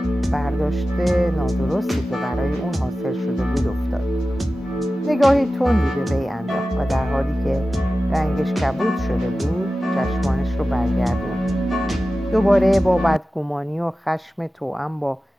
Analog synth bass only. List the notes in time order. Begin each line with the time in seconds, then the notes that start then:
0.04 B1
2.32 B1
3.37 B1
4.40 F#1
5.65 D2
6.71 B1
8.98 B1
10.04 B1
11.07 F#1
11.48 A1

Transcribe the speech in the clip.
برداشت نادرستی که برای اون حاصل شده بود افتاد. نگاهی تندی به وی انداخت و در حالی که رنگش کبود شده بود چشمانش رو برگردون. دوباره با بدگمانی و خشم توام با